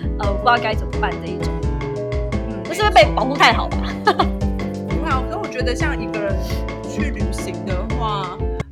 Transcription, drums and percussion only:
0.03 kick
0.23 kick, cross-stick, closed hi-hat
0.57 cross-stick, closed hi-hat
0.73 kick, closed hi-hat
0.93 kick, cross-stick, closed hi-hat
1.12 cross-stick
1.26 closed hi-hat
1.43 kick, cross-stick
1.63 kick, closed hi-hat
1.81 cross-stick
1.96 closed hi-hat
2.12 kick, cross-stick, closed hi-hat
2.32 kick, cross-stick, closed hi-hat
2.50 closed hi-hat
2.65 cross-stick, closed hi-hat
2.82 kick
3.02 kick, cross-stick, closed hi-hat
3.20 closed hi-hat
3.35 cross-stick, closed hi-hat
3.51 kick, closed hi-hat
3.71 kick, cross-stick, closed hi-hat
3.90 cross-stick
4.05 closed hi-hat
4.21 kick, cross-stick, closed hi-hat
4.41 kick, closed hi-hat
4.59 cross-stick, closed hi-hat
4.74 closed hi-hat
4.91 kick, cross-stick, closed hi-hat
5.11 kick, cross-stick, closed hi-hat
5.44 cross-stick, closed hi-hat
5.60 kick
5.80 kick, cross-stick, closed hi-hat
6.14 cross-stick, closed hi-hat
6.30 kick, closed hi-hat
6.50 kick, cross-stick, closed hi-hat
6.68 cross-stick
6.84 closed hi-hat
7.00 kick, cross-stick
7.20 kick, closed hi-hat
7.38 cross-stick
7.54 closed hi-hat
7.70 kick, cross-stick, closed hi-hat
7.90 kick, cross-stick, closed hi-hat
8.09 closed hi-hat
8.24 cross-stick, closed hi-hat
8.40 kick

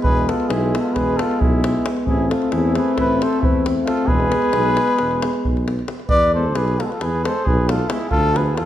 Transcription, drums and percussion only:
0.04 davul low
0.29 davul high
0.40 davul high
0.50 davul high
0.75 davul high
0.96 davul high, davul low
1.19 davul high
1.31 davul high
1.41 davul low
1.64 davul high
1.86 davul high
1.97 davul high
2.07 davul low
2.31 davul high
2.42 davul high
2.52 davul high
2.75 davul high
2.98 davul high, davul low
3.22 davul high
3.33 davul high
3.43 davul low
3.66 davul high
3.88 davul high
3.97 davul high
4.08 davul low
4.20 davul high
4.32 davul high
4.42 davul high
4.53 davul high
4.77 davul high
4.88 davul high
4.99 davul high
5.11 davul high
5.22 davul high
5.33 davul high
5.45 davul low
5.57 davul high
5.68 davul high
5.79 davul high
5.88 davul high
6.00 davul high
6.09 davul low
6.55 davul high
6.68 davul high
6.80 davul high
6.92 davul high
7.01 davul high
7.25 davul high
7.47 davul low
7.69 davul high
7.79 davul high
7.90 davul high
8.01 davul high
8.11 davul low
8.36 davul high
8.57 davul high

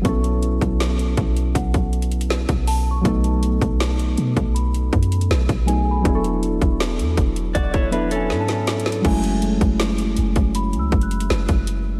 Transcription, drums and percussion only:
0.05 kick, closed hi-hat
0.24 closed hi-hat
0.43 closed hi-hat
0.61 kick, closed hi-hat
0.80 snare, closed hi-hat
0.99 closed hi-hat
1.17 kick, closed hi-hat
1.37 closed hi-hat
1.55 kick, closed hi-hat
1.74 kick, closed hi-hat
1.93 closed hi-hat
2.02 closed hi-hat
2.12 closed hi-hat
2.21 closed hi-hat
2.30 snare
2.49 kick, closed hi-hat
2.67 open hi-hat
3.05 kick, closed hi-hat
3.24 closed hi-hat
3.43 closed hi-hat
3.61 kick, closed hi-hat
3.80 snare, closed hi-hat
3.99 closed hi-hat
4.18 closed hi-hat
4.37 kick, closed hi-hat
4.56 closed hi-hat
4.74 closed hi-hat
4.93 kick, closed hi-hat
5.03 closed hi-hat
5.12 closed hi-hat
5.21 closed hi-hat
5.31 snare
5.49 kick, closed hi-hat
5.68 closed hi-hat
6.05 kick, closed hi-hat
6.24 closed hi-hat
6.43 closed hi-hat
6.62 kick, closed hi-hat
6.80 snare, closed hi-hat
6.99 closed hi-hat
7.17 kick, closed hi-hat
7.36 closed hi-hat
7.55 kick, closed hi-hat
7.74 kick, closed hi-hat
7.92 closed hi-hat
8.11 closed hi-hat
8.30 snare
8.48 snare, closed hi-hat
8.67 snare, closed hi-hat, open hi-hat
8.80 closed hi-hat
8.86 snare
8.92 closed hi-hat
9.05 kick, crash
9.24 closed hi-hat
9.42 closed hi-hat
9.61 kick, closed hi-hat
9.80 snare, closed hi-hat
9.98 closed hi-hat
10.17 closed hi-hat
10.36 kick, closed hi-hat
10.55 closed hi-hat
10.73 closed hi-hat
10.92 kick, closed hi-hat
11.01 closed hi-hat
11.11 closed hi-hat
11.20 closed hi-hat
11.30 snare
11.49 kick, closed hi-hat
11.67 closed hi-hat

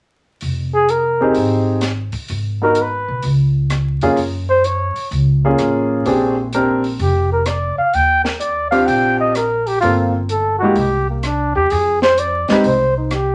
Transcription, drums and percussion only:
0.41 open hi-hat
0.89 closed hi-hat
1.34 open hi-hat
1.81 cross-stick, snare, closed hi-hat
2.12 kick, open hi-hat
2.28 open hi-hat
2.75 closed hi-hat
3.23 open hi-hat
3.70 cross-stick, closed hi-hat
4.01 open hi-hat
4.17 open hi-hat
4.64 closed hi-hat
4.96 open hi-hat
5.12 open hi-hat
5.58 cross-stick, closed hi-hat
6.06 open hi-hat
6.53 closed hi-hat
6.84 open hi-hat
6.99 open hi-hat
7.46 cross-stick, closed hi-hat
7.94 open hi-hat
8.25 snare
8.40 closed hi-hat
8.72 open hi-hat
8.88 open hi-hat
9.35 cross-stick, closed hi-hat
9.67 open hi-hat
9.82 open hi-hat
10.29 closed hi-hat
10.76 open hi-hat
11.23 cross-stick, closed hi-hat
11.70 open hi-hat
12.02 snare
12.18 closed hi-hat
12.48 snare, open hi-hat
12.64 open hi-hat
13.11 cross-stick, closed hi-hat

